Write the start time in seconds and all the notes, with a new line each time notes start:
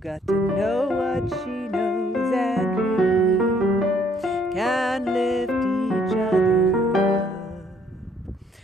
0.28 G3 G4
0.49 D4 D5
0.90 F4 F5
1.31 D4 D5
1.73 F4 F5
2.14 C4 C5
2.56 F#3 F#4
2.77 A3 A4
2.98 F#3 F#4
3.40 A#3 A#4
3.60 G3 G4
3.81 D4 D5
4.23 F4 F5
4.65 D4 D5
5.07 F4 F5
5.48 C4 C5
5.90 F#3 F#4
6.11 A3 A4
6.32 F#3 F#4
6.73 A#3 A#4
6.94 G3 D4 G4 A#4 D5 G5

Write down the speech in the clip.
got to know what she knows, and we can lift each other up.